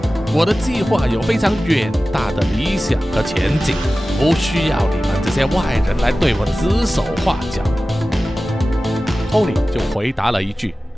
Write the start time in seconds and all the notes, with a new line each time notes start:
Already playing: E3
0.03 A1 A2 A3 C4 E4 A4 C5, kick, closed hi-hat
0.15 E4, closed hi-hat
0.27 A2 E3, open hi-hat
0.39 E4, closed hi-hat
0.51 A1 A3, kick, snare, closed hi-hat
0.63 E4, closed hi-hat
0.75 A2 E3 A3 C4 E4 C5, open hi-hat
0.87 A2 E4, closed hi-hat
0.99 A1 A3, kick, closed hi-hat
1.11 E4, closed hi-hat
1.22 A2 E3, open hi-hat
1.34 E4, closed hi-hat
1.46 A1 A3, kick, snare, closed hi-hat
1.58 E4, closed hi-hat
1.70 A2 E3, open hi-hat
1.82 A2 E4, closed hi-hat
1.94 D2 D3 F3 A3 C4 D4 F4 A4 C5, kick, closed hi-hat
2.06 A4, closed hi-hat
2.18 D1 A3, open hi-hat
2.30 A4, closed hi-hat
2.42 D2 D4, kick, snare, closed hi-hat
2.53 A4, open hi-hat
2.65 D1 D3 A3 D4 F4 C5, open hi-hat
2.77 D1 A4, closed hi-hat
2.89 D2 D4, kick, closed hi-hat, reverse cymbal
3.01 A4, open hi-hat
3.13 D1 D3 A3 D4 F4 D5, open hi-hat
3.25 G4, closed hi-hat
3.37 D2 D4, kick, snare, closed hi-hat
3.49 A4, snare, closed hi-hat
3.61 D1 G4, snare, open hi-hat
3.73 D1 D5, snare, closed hi-hat
3.84 G2 G3 A3 D4 G4 A4 D5, kick, closed hi-hat, crash, downlifter
3.96 D5, closed hi-hat
4.08 G1 D4, open hi-hat
4.20 D5, closed hi-hat
4.32 G2 G4, kick, snare, clap, closed hi-hat
4.44 D5, closed hi-hat
4.56 G1 G2 A3 D4 G4 D5, open hi-hat
4.68 G1 D5, closed hi-hat
4.80 G2 G4, kick, closed hi-hat
4.92 D5, closed hi-hat
5.04 G1 D4, open hi-hat
5.15 D5, closed hi-hat
5.27 G2 G4, kick, snare, clap, closed hi-hat
5.39 D5, closed hi-hat
5.51 G1 D4, open hi-hat
5.63 G1 D5, closed hi-hat
5.75 E2 E3 B3 E4 G4 E5, kick, closed hi-hat
5.87 B4, closed hi-hat
5.99 E1 B3, open hi-hat
6.11 B4, closed hi-hat
6.22 E2 E4, kick, snare, clap, closed hi-hat
6.35 B4, closed hi-hat
6.46 E1 E3 B3 E4 G4 E5, open hi-hat
6.58 E1 B4, closed hi-hat
6.70 E2 E4, kick, closed hi-hat
6.82 B4, closed hi-hat
6.94 E1 B3, open hi-hat
7.06 B4, closed hi-hat
7.18 E2 E4, kick, snare, clap, closed hi-hat
7.30 B4, closed hi-hat
7.41 E1 B3, open hi-hat
7.53 E1 B4, closed hi-hat
7.65 A1 A2 A3 C4 E4 A4 C5, kick, closed hi-hat
7.77 E4, closed hi-hat
7.89 A2 E3, open hi-hat
8.01 E4, closed hi-hat
8.13 A1 A3, kick, snare, clap, closed hi-hat
8.25 E4, closed hi-hat
8.37 A2 E3 A3 C4 E4 C5, open hi-hat
8.49 A2 E4, closed hi-hat
8.61 A1 A3, kick, closed hi-hat
8.72 E4, closed hi-hat
8.84 A2 E3, open hi-hat
8.96 E4, closed hi-hat
9.08 A1 A3, kick, snare, clap, closed hi-hat
9.20 E4, closed hi-hat
9.32 A2 E3, open hi-hat
9.44 A2 E4, closed hi-hat
9.56 D2 D3 A3 C4 D4 F4 C5, kick, closed hi-hat
9.68 A4, closed hi-hat
9.80 D1 A3, clap, open hi-hat
9.91 A4, closed hi-hat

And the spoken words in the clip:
我的计划有非常远大的理想和前景。”不需要你们这些外人来对我指手画脚。托尼就回答了一句